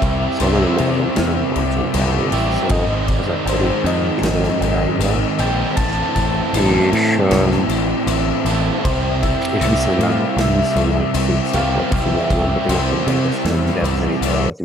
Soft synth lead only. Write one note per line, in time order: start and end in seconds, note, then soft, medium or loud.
0.00 0.43 E5 loud
0.41 2.33 C5 medium
2.71 3.09 D#5 loud
3.07 3.51 D5 medium
3.49 3.88 C5 medium
3.87 5.42 D#5 loud
5.40 5.78 G5 loud
5.77 6.14 A5 loud
6.15 7.65 A5 loud
8.85 9.24 C5 loud
9.23 9.61 E5 medium
9.63 10.04 E5 loud
10.03 10.42 F5 loud
10.41 11.57 E5 loud
11.56 11.92 F5 medium
11.92 12.72 E5 loud
12.70 14.50 C5 medium